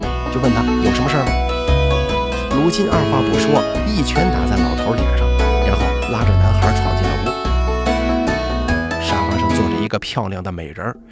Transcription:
0.03 B1 B2 B3 F#4
0.26 D#4
0.43 F#3 B3 D#4 F#4
0.67 A4
0.85 F#3 B3 D#4 F#4 D#5
1.08 B3 E5
1.26 B1 B2 E4 B4 F#5
1.49 B3 E5
1.68 C#2 C#3 E4 D#5
1.90 B3 C#5
2.09 B1 G#2 E4 B4
2.32 B3 C5
2.50 A1 A2 C#4 G#4 C#5
2.91 G#1 E3 A3 C#4 E4
3.15 C#4
3.33 A1 E3 A3 C#4 E4
3.55 C#4 E4 D#5
3.74 B1 B2 D#4 F#4
3.97 B3
4.15 F#3 B3 D#4 F#4 A4 F#5
4.38 B3
4.56 F#3 B3 D#4 F#4
4.78 B3 D#5
4.98 B1 B2 C#4 B4
5.21 B3
5.38 A2 C#4 F#4 A4 D#5 F#5 B5
5.62 B3
5.79 G#2 C#4 F#4 D#5 B5
6.02 B3 E5
6.21 F#1 F#2 C#4 A4
6.44 A3
6.62 F#3 A3 C#4 F#4 A4 C#5 F#5
6.85 A3
7.03 F#3 A3 C#4 F#4 C#5 F#5
7.26 A3 C#4 F#4 E5
7.45 B1 B2 E4 F#4
7.67 A4
7.85 E3 A3 B3 E4 B4 F#5
8.09 E4
8.27 B1 D#3 A3 B3 F#4 D#5 A5
8.49 B3 D#4 F#4
8.68 E2 B3 E4 G#5
8.91 E4 A5
9.08 E3 G#3 B3 E4 B4 G#5 B5
9.31 B3 E4 B5
9.49 E3 G#3 B3 E4 B4 G#5
9.73 B3

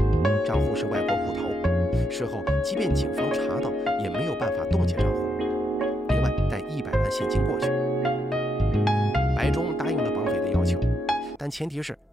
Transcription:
Already playing: A#3 D#4 F#4 G#4 C5
0.00 G#1
0.13 D#2
0.25 G#2 C#5
0.52 C#2 A#3 C#4 D#4 F4 G#4
0.94 A#3 C#4 D#4 F4 G#4 D#5
1.08 F5
1.35 A#3 C#4 D#4 F4
1.40 G#4
1.64 F2 C#5
1.93 A#1
2.47 C#2 C#5
2.75 A#3 C#4 D#4 F4 G#4
2.90 C#2
3.17 A#3 C#4 D#4 F4 G#4 D#5
3.31 C#5
3.57 A#3 C#4 D#4 F4
3.62 G#4
3.86 F5
4.14 D#5
4.42 C#5
4.71 F2
4.97 G#1 A#3 C4 D#4 F#4 G#4 C5
5.39 A#3 C4 D#4 F#4 G#4
5.80 A#3 C4 D#4 F#4 C#5
5.84 G#4
6.09 C2 D#5
6.38 F#1
6.93 G#1 C5
7.20 A#3 C4 D#4 F#4 G#4
7.35 G#1
7.62 C3 A#3 D#4 F#4 G#4 C#5
8.02 A#3 C4 D#4 F#4 F5
8.06 G#4
8.32 D#5
8.60 G#1
8.72 G#2 A#3 C4 D#4 F#4
8.76 G#4
8.87 G#5
9.15 C2 F5
9.42 C#2 A#3 C#4 D#4 F4 G#4
9.84 A#3 C#4 D#4 F4 G#4
9.98 D#5
10.24 A#3 C#4 D#4 F4 C#5
10.28 G#4
10.54 F2
10.82 A#1
11.09 G#5

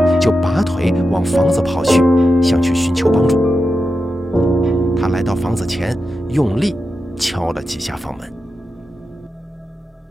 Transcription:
Already playing: F2 D#4 D#5
0.83 F3 A#3 C#4
1.33 C#4 C#5
1.82 C#5
1.88 F2 C4 A4 C5
2.97 A#4
3.05 D#3 A3 C4 F4 A4
4.33 A#1 F2 F3 A#3 C#4 F4 A#4

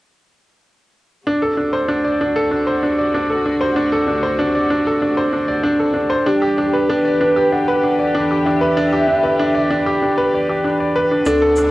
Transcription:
1.26 D2 C3 D4 F#4
1.42 A4
1.57 D4
1.73 C5
1.88 D4
2.04 D5
2.21 D4
2.36 A4
2.51 D4
2.67 C5
2.83 D4
2.98 D5
3.14 D4
3.30 A4
3.46 D4
3.61 C5
3.76 D4
3.92 A4
4.08 D4
4.23 C5
4.39 D4
4.55 D5
4.70 D4
4.87 A4
5.02 D4
5.17 C5
5.33 D4
5.48 D5
5.63 D4
5.79 A4
5.94 D4
6.10 C5
6.26 E2 D3 D4 G4
6.42 G4
6.58 D4
6.73 B4
6.89 D4 B4
7.05 D5
7.21 D4
7.36 G4
7.52 D4 F#5
7.68 B4
7.83 D4
7.99 D5
8.15 D4
8.31 G4
8.45 D4 E5
8.61 B4
8.77 D4
8.92 G4
9.08 D4
9.23 B4
9.39 D4
9.55 D5
9.71 D4
9.86 G4
10.02 D4
10.18 B4
10.34 D5
10.49 G4
10.64 D4
10.80 D5
10.96 B4
11.11 D4
11.25 D2 D3 C4 D4 F#4 A4, riser, shaker
11.42 A4
11.56 D4, shaker

